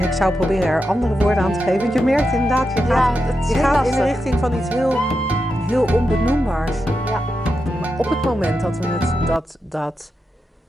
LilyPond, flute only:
\new Staff \with { instrumentName = "Flute" } { \time 4/4 \key d \minor \tempo 4 = 154 d''4 r2 g''8 a''8 | f''4. g''4. r4 | a''8 bes''8 g''4. a''4. | r8 c'''4. a''8 a''4 cis'''8 |
r4. cis'''4. a''8 a''8~ | a''8 c'''8 r4. e'''4. | }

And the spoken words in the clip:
ik zou proberen er andere woorden aan te geven. Want je merkt inderdaad, je gaat, je gaat in de richting van iets heel, heel onbenoembaars. Ja. Maar op het moment dat we het dat, dat